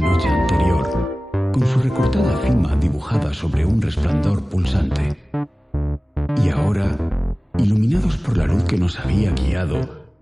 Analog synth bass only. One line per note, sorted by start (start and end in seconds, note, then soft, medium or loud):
0.11 0.21 E2 medium
0.23 0.35 C2 loud
0.39 0.48 A#1 medium
0.51 0.84 C2 loud
0.94 1.03 A#1 medium
1.34 1.54 G2 loud
1.61 1.82 C3 loud
2.04 2.13 C2 loud
2.16 2.37 D2 loud
2.43 2.64 C2 loud
2.71 2.92 D2 loud
3.14 3.23 D3 medium
3.54 3.75 D2 medium
3.97 4.06 D2 loud
4.09 4.30 D3 loud
4.64 4.85 C2 medium
4.91 5.12 D2 loud
5.34 5.43 D3 medium
5.74 5.95 D2 medium
6.17 6.26 D2 loud
6.29 6.50 D3 loud
6.57 6.68 D3 loud
6.84 6.96 D2 medium
6.99 7.08 E2 medium
7.11 7.32 F1 loud
7.54 7.63 F2 medium
7.94 8.15 G1 medium
8.37 8.46 F1 loud
8.49 8.70 F2 loud
9.04 9.25 C2 loud
9.32 9.52 C2 loud
9.74 9.84 C3 loud